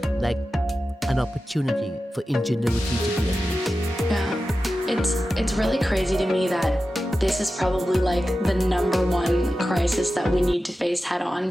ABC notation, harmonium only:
X:1
M:4/4
L:1/8
Q:1/4=91
K:Ebm
V:1 name="Harmonium"
z8 | G8- | G8 | ^F8 |]
V:2 name="Harmonium" clef=bass
z8 | [E,B,]8 | [D,B,]8 | [^D,=B,]8 |]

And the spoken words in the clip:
like an opportunity for ingenuity to be unleashed. Yeah. It's it's really crazy to me that this is probably like the number one crisis that we need to face head on